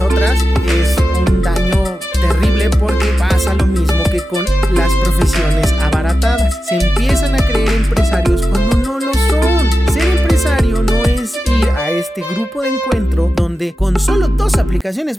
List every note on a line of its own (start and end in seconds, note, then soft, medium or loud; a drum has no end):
0.00 0.94 C2 medium
0.10 0.31 C4 medium
0.10 0.31 F4 medium
0.10 0.53 A4 medium
0.10 0.32 A4 loud
0.10 shaker medium
0.27 shaker medium
0.40 closed hi-hat medium
0.40 cabasa medium
0.40 high woodblock medium
0.40 shaker medium
0.55 0.75 C4 medium
0.55 0.75 F4 medium
0.55 0.75 A4 medium
0.55 kick loud
0.55 cross-stick medium
0.55 shaker medium
0.69 0.82 D5 medium
0.69 clap loud
0.69 shaker medium
0.85 shaker medium
0.97 1.23 D2 medium
0.97 1.18 C4 medium
0.97 1.19 F4 medium
0.97 1.19 A4 medium
0.97 1.11 C5 medium
0.97 kick medium
0.97 closed hi-hat medium
0.97 cabasa medium
0.97 high woodblock medium
0.97 shaker medium
1.15 shaker medium
1.26 1.66 F1 loud
1.26 1.81 C4 medium
1.26 1.81 F4 medium
1.26 1.81 A4 loud
1.26 kick loud
1.26 shaker medium
1.43 high woodblock medium
1.43 shaker medium
1.55 1.69 D5 medium
1.55 cross-stick medium
1.55 closed hi-hat medium
1.55 cabasa medium
1.55 shaker medium
1.73 1.84 F1 loud
1.73 kick loud
1.73 shaker medium
1.85 high woodblock medium
1.85 shaker medium
2.01 2.12 D5 medium
2.01 shaker medium
2.14 3.26 C2 medium
2.14 2.28 C5 medium
2.14 closed hi-hat medium
2.14 cabasa medium
2.14 shaker medium
2.30 cross-stick medium
2.30 high woodblock medium
2.30 shaker medium
2.43 2.64 C4 medium
2.43 2.64 F4 medium
2.43 2.64 A4 loud
2.43 2.57 D5 medium
2.43 kick medium
2.43 shaker medium
2.60 shaker medium
2.72 kick medium
2.72 closed hi-hat medium
2.72 cabasa medium
2.72 high woodblock medium
2.72 shaker medium
2.88 3.08 C4 medium
2.88 3.08 F4 medium
2.88 3.08 A4 medium
2.88 2.99 C5 medium
2.88 cross-stick medium
2.88 shaker medium
3.02 cross-stick loud
3.02 clap loud
3.02 shaker medium
3.18 shaker medium
3.30 3.61 D2 loud
3.30 3.52 C4 medium
3.30 3.52 F4 medium
3.30 3.52 A4 medium
3.30 3.44 C5 medium
3.30 kick loud
3.30 closed hi-hat medium
3.30 cabasa medium
3.30 high woodblock medium
3.30 shaker medium
3.47 cross-stick medium
3.47 shaker medium
3.59 3.99 C2 loud
3.59 4.14 C4 medium
3.59 4.14 E4 medium
3.59 4.14 G4 loud
3.59 kick loud
3.59 shaker medium
3.76 high woodblock medium
3.76 shaker medium
3.89 4.02 D5 medium
3.89 cross-stick medium
3.89 closed hi-hat medium
3.89 cabasa medium
3.89 shaker medium
4.05 4.16 C2 medium
4.05 kick loud
4.05 shaker medium
4.18 high woodblock medium
4.18 shaker medium
4.34 4.45 D5 medium
4.34 shaker medium
4.47 5.60 G1 medium
4.47 4.61 C5 medium
4.47 closed hi-hat medium
4.47 cabasa medium
4.47 shaker medium
4.63 cross-stick medium
4.63 high woodblock medium
4.63 shaker medium
4.76 4.97 C4 medium
4.76 4.98 E4 medium
4.76 4.98 G4 loud
4.76 5.19 C5 loud
4.76 shaker medium
4.92 shaker medium
5.05 closed hi-hat medium
5.05 cabasa medium
5.05 high woodblock medium
5.05 shaker medium
5.21 5.41 C4 medium
5.21 5.41 E4 medium
5.21 5.41 G4 medium
5.21 kick loud
5.21 cross-stick medium
5.21 shaker medium
5.34 5.48 E5 medium
5.34 clap loud
5.34 shaker medium
5.51 shaker medium
5.63 5.89 B1 loud
5.63 5.85 C4 medium
5.63 5.85 E4 medium
5.63 5.85 G4 medium
5.63 5.77 D5 medium
5.63 kick loud
5.63 closed hi-hat medium
5.63 cabasa medium
5.63 high woodblock medium
5.63 shaker medium
5.80 shaker medium
5.93 6.32 C2 loud
5.93 6.47 C4 medium
5.93 6.47 E4 medium
5.93 6.47 G4 loud
5.93 kick loud
5.93 shaker medium
6.09 high woodblock medium
6.09 shaker medium
6.22 6.36 E5 medium
6.22 closed hi-hat medium
6.22 cabasa medium
6.22 shaker medium
6.38 6.49 C2 loud
6.38 shaker medium
6.51 high woodblock medium
6.51 shaker medium
6.67 6.78 E5 medium
6.67 shaker medium
6.80 7.93 G1 medium
6.80 6.94 D5 medium
6.80 closed hi-hat medium
6.80 cabasa medium
6.80 shaker medium
6.96 cross-stick loud
6.96 high woodblock medium
6.96 shaker medium
7.09 7.30 C4 loud
7.09 7.31 E4 medium
7.09 7.31 G4 loud
7.09 7.23 E5 medium
7.09 kick medium
7.09 shaker medium
7.26 shaker medium
7.38 7.52 D5 medium
7.38 kick medium
7.38 closed hi-hat medium
7.38 cabasa medium
7.38 high woodblock medium
7.38 shaker medium
7.54 7.74 C4 medium
7.54 7.74 E4 medium
7.54 7.74 G4 medium
7.54 cross-stick medium
7.54 shaker medium
7.68 cross-stick loud
7.68 clap loud
7.68 shaker medium
7.84 shaker medium
7.96 8.22 B1 medium
7.96 8.18 C4 medium
7.96 8.18 E4 medium
7.96 8.18 G4 medium
7.96 8.10 E5 medium
7.96 kick medium
7.96 closed hi-hat medium
7.96 cabasa medium
7.96 high woodblock medium
7.96 shaker medium
8.13 cross-stick medium
8.13 shaker medium
8.25 8.65 F1 loud
8.25 8.80 C4 medium
8.25 8.80 F4 medium
8.25 8.80 A4 loud
8.25 kick loud
8.25 shaker medium
8.42 high woodblock medium
8.42 shaker medium
8.55 8.69 C5 medium
8.55 cross-stick medium
8.55 closed hi-hat medium
8.55 cabasa medium
8.55 shaker medium
8.71 8.82 F1 loud
8.71 kick loud
8.71 shaker medium
8.84 high woodblock medium
8.84 shaker medium
9.01 9.11 C5 medium
9.01 shaker medium
9.13 10.26 C2 medium
9.13 9.27 A4 medium
9.13 closed hi-hat medium
9.13 cabasa medium
9.13 shaker medium
9.30 cross-stick medium
9.30 high woodblock medium
9.30 shaker medium
9.42 9.63 C4 medium
9.42 9.63 F4 medium
9.42 9.64 A4 loud
9.42 9.85 A4 loud
9.42 shaker medium
9.59 shaker medium
9.72 closed hi-hat medium
9.72 cabasa medium
9.72 high woodblock medium
9.72 shaker medium
9.87 10.07 C4 medium
9.87 10.07 F4 medium
9.87 10.07 A4 medium
9.87 kick loud
9.87 cross-stick medium
9.87 shaker medium
10.01 10.14 D5 medium
10.01 clap loud
10.01 shaker medium
10.17 shaker medium
10.29 10.55 D2 loud
10.29 10.51 C4 medium
10.29 10.51 F4 medium
10.29 10.51 A4 medium
10.29 10.44 C5 medium
10.29 kick loud
10.29 closed hi-hat medium
10.29 cabasa medium
10.29 high woodblock medium
10.29 shaker medium
10.46 shaker medium
10.58 10.98 F1 loud
10.58 11.13 C4 medium
10.58 11.13 F4 medium
10.58 11.13 A4 loud
10.58 kick loud
10.58 shaker medium
10.75 high woodblock medium
10.75 shaker medium
10.88 11.02 D5 medium
10.88 cross-stick medium
10.88 closed hi-hat medium
10.88 cabasa medium
10.88 shaker medium
11.05 11.16 F1 loud
11.05 kick loud
11.05 shaker medium
11.17 high woodblock medium
11.17 shaker medium
11.34 11.44 D5 medium
11.34 shaker medium
11.46 11.74 C2 medium
11.46 11.60 C5 medium
11.46 closed hi-hat medium
11.46 cabasa medium
11.46 shaker medium
11.62 cross-stick medium
11.62 high woodblock medium
11.62 shaker medium
11.76 11.89 D5 medium
12.21 12.32 C5 medium
12.63 12.77 C5 medium
12.91 13.31 C2 loud
12.91 13.46 C4 medium
12.91 13.46 E4 medium
12.91 13.46 G4 loud
12.91 kick loud
13.38 13.49 C2 medium
13.38 kick loud
13.79 14.81 G1 loud
13.95 cross-stick medium
14.08 14.29 C4 medium
14.08 14.29 E4 medium
14.08 14.30 G4 loud
14.53 14.73 C4 medium
14.53 14.73 E4 medium
14.53 14.73 G4 medium
14.53 kick medium
14.53 cross-stick medium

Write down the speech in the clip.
otras es un daño terrible porque pasa lo mismo que con las profesiones abaratadas. Se empiezan a creer empresarios cuando no lo son. Ser empresario no es ir a este grupo de encuentro donde con solo dos aplicaciones